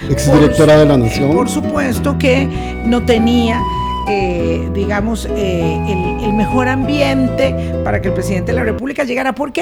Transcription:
Already playing: nylon-string guitar C4 E4 A4
0.11 fingered electric bass C2, nylon-string guitar F#3, flute D5
0.40 nylon-string guitar C4 E4 A4
0.54 fingered electric bass A1
0.71 fingered electric bass B1, nylon-string guitar B2 A3 D#4 F#4, flute D#5
1.01 flute F#5
1.15 fingered electric bass F#2, nylon-string guitar A3 D#4 F#4
1.33 fingered electric bass F#2, nylon-string guitar F#3
1.62 nylon-string guitar A3 D#4 F#4, flute D#5
1.76 fingered electric bass F#2
1.93 fingered electric bass E2, nylon-string guitar E3 G3 D4 F#4
2.37 nylon-string guitar G3 D4 F#4
2.54 fingered electric bass B1, nylon-string guitar B2, flute F#5
2.84 nylon-string guitar G3 D4 F#4
2.98 fingered electric bass E2
3.16 fingered electric bass E2, nylon-string guitar E3 G3 D4 F#4, flute G5
3.46 flute B5
3.59 fingered electric bass B1, nylon-string guitar G3 D4 F#4
3.77 fingered electric bass B1, nylon-string guitar B2
4.06 nylon-string guitar G3 D4 F#4, flute G5
4.20 fingered electric bass B1
4.38 fingered electric bass E2, nylon-string guitar E3 B3 D4 G#4
4.81 nylon-string guitar B3 D4 G#4
4.99 fingered electric bass B1, nylon-string guitar B2
5.28 nylon-string guitar B3 D4 G#4, flute E5
5.42 fingered electric bass E2
5.60 fingered electric bass E2, nylon-string guitar E3 B3 D4 G#4, flute G#5
6.03 fingered electric bass B1, nylon-string guitar B3 D4 G#4
6.21 fingered electric bass F#1, nylon-string guitar B2, flute G#5
6.50 fingered electric bass G#1, nylon-string guitar B3 D4 G#4
6.81 fingered electric bass A1, nylon-string guitar A3 E4 G4 C5, flute E5
7.27 nylon-string guitar E4 G4 C5
7.43 fingered electric bass E2, nylon-string guitar E3
7.72 nylon-string guitar E4 G4 C5
7.86 fingered electric bass A1
8.04 fingered electric bass A1, nylon-string guitar A3 E4 G4 C5
8.47 fingered electric bass E2, nylon-string guitar E4 G4 C5
8.65 fingered electric bass E2, nylon-string guitar E3

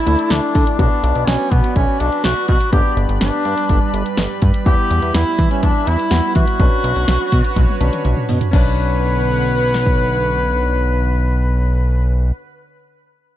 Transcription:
Already playing: duduk E4, analog synth pad E4 A4 D5 A5
0.07 analog synth bass D2, grand piano A3 D4 E4, closed hi-hat
0.19 closed hi-hat
0.30 analog synth bass D2, duduk D4, snare, closed hi-hat
0.55 analog synth bass D3, kick, open hi-hat
0.67 closed hi-hat
0.79 analog synth bass B1, grand piano B3 D4 F#4, duduk D4, analog synth pad F#4 B4 B5, kick, closed hi-hat
1.03 analog synth bass B1, closed hi-hat
1.15 analog synth bass B1, closed hi-hat
1.27 analog synth bass B1, duduk C#4, snare, closed hi-hat
1.52 analog synth bass B2, duduk B3, kick, closed hi-hat
1.64 closed hi-hat
1.76 analog synth bass B1, duduk C#4, kick, closed hi-hat
2.00 analog synth bass B1, duduk D4, closed hi-hat
2.12 closed hi-hat
2.24 analog synth bass B1, duduk F#4, snare, closed hi-hat
2.48 analog synth bass B2, duduk F#4, kick, closed hi-hat
2.60 closed hi-hat
2.73 analog synth bass G1, analog synth pad G3, grand piano B3 D4 G4, duduk G4, kick, closed hi-hat
2.97 analog synth bass G1, closed hi-hat
3.09 analog synth bass G1, closed hi-hat
3.21 analog synth bass G1, duduk D4, snare, closed hi-hat
3.45 analog synth bass G2, closed hi-hat
3.57 closed hi-hat
3.69 analog synth bass G1, kick, closed hi-hat
3.94 analog synth bass G1, closed hi-hat
4.06 closed hi-hat
4.17 analog synth bass G1, snare, closed hi-hat
4.42 analog synth bass G2, kick, closed hi-hat
4.54 closed hi-hat
4.66 analog synth bass E2, grand piano B3 E4 G4, duduk G4, analog synth pad E5, kick, closed hi-hat
4.90 analog synth bass E2, closed hi-hat
5.02 analog synth bass E2, closed hi-hat
5.14 analog synth bass E2, duduk E4, snare, closed hi-hat
5.39 analog synth bass E3, kick, closed hi-hat
5.51 duduk C#4, closed hi-hat
5.63 analog synth bass E2, duduk D4, kick, closed hi-hat
5.87 analog synth bass E2, duduk E4, closed hi-hat
5.99 closed hi-hat
6.11 analog synth bass E2, grand piano B3 E4 F#4, snare, closed hi-hat
6.35 analog synth bass E3, duduk F#4, kick, closed hi-hat
6.47 closed hi-hat
6.60 analog synth bass B1, grand piano C#4 D4 B4, analog synth pad F#4 B4 C#5, kick, closed hi-hat
6.84 analog synth bass B1, closed hi-hat
6.96 analog synth bass B1, closed hi-hat
7.08 analog synth bass B1, snare, closed hi-hat
7.32 analog synth bass B2, kick, closed hi-hat
7.44 closed hi-hat
7.56 analog synth bass B1, kick, closed hi-hat, high tom
7.68 high tom
7.81 analog synth bass B1, grand piano C#4 D4 B4, closed hi-hat, mid tom
7.93 closed hi-hat, mid tom
8.05 analog synth bass B1, closed hi-hat, mid tom
8.17 mid tom
8.29 analog synth bass B2, floor tom, open hi-hat
8.41 closed hi-hat, floor tom
8.51 analog synth bass B1, analog synth pad D3 B4 C#5 F#5, grand piano C#4 D4 B4, duduk B4, kick, crash
9.74 snare
9.86 kick

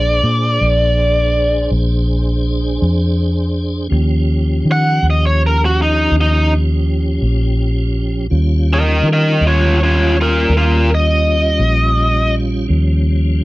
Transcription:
Already playing: fingered electric bass A#1, tonewheel organ D4 G#4 C5, lead electric guitar D5
0.24 fingered electric bass A#2
0.61 fingered electric bass A#1
1.71 fingered electric bass A#1
2.82 fingered electric bass F2
3.89 fingered electric bass D#2, tonewheel organ F3 C#4 G4
4.65 fingered electric bass D#3
4.72 lead electric guitar F#5
5.03 fingered electric bass D#2
5.10 lead electric guitar D#5
5.26 lead electric guitar C#5
5.46 lead electric guitar A#4
5.65 lead electric guitar F#4
5.82 lead electric guitar D#4
6.12 fingered electric bass D#2
6.21 lead electric guitar D#4
7.22 fingered electric bass A#1
8.30 fingered electric bass D#2, tonewheel organ G3 C#4 F4
8.73 lead electric guitar A#4 D#5
9.04 fingered electric bass D#3
9.13 lead electric guitar A#4 D#5
9.41 fingered electric bass D#2
9.47 lead electric guitar F4 C#5
9.83 lead electric guitar F4 C#5
10.21 lead electric guitar F4 A#4
10.50 fingered electric bass D#2
10.57 lead electric guitar F4 A#4
10.95 lead electric guitar D#5
11.59 fingered electric bass A#1
12.68 fingered electric bass D#2, tonewheel organ F3 G3 C#4

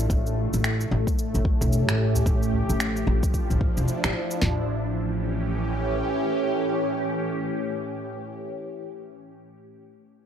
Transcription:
Already playing: synth drone A2 A3
0.10 upright bass A1, kick, cabasa
0.26 cabasa
0.53 upright bass A1, cabasa
0.64 finger snap, cabasa
0.81 cabasa
0.91 upright bass A1
1.07 synth drone C#4 G4, kick, cabasa
1.19 cabasa
1.34 upright bass A1, cabasa
1.45 kick
1.61 upright bass E1, kick, cabasa
1.73 cabasa
1.89 upright bass A1, finger snap, cabasa
2.15 udu, cabasa
2.26 upright bass A1, synth drone F3, kick, cabasa
2.43 cabasa
2.53 udu
2.69 upright bass A1, cabasa
2.80 finger snap, cabasa
2.97 cabasa
3.07 upright bass A1
3.19 synth drone D4
3.23 synth drone E4, kick, cabasa
3.34 kick, cabasa
3.50 upright bass A1, udu, cabasa
3.61 kick
3.77 upright bass E1, cabasa
3.88 cabasa
4.04 upright bass A1, finger snap, cabasa
4.31 cabasa
4.42 upright bass A1, synth drone A2, snare, floor tom
4.51 synth drone E3
4.60 synth drone C#4
4.66 synth drone G4

